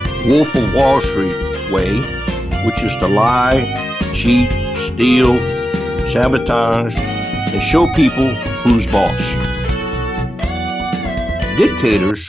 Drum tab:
CC |-------|-------|-------|-------|
HH |xxxxxxx|xxxxxxx|xxxxxxx|xxxxxxx|
SD |--o--o-|--o----|--o-o--|--oo---|
BD |o--oo--|o--oo--|o--oo--|o--oo--|

CC |x------|-------|-------|
HH |-xxxxxx|xxxxxxx|xxxxxxx|
SD |-oo----|-oo----|--o----|
BD |o--oo--|o--oo--|o--oo--|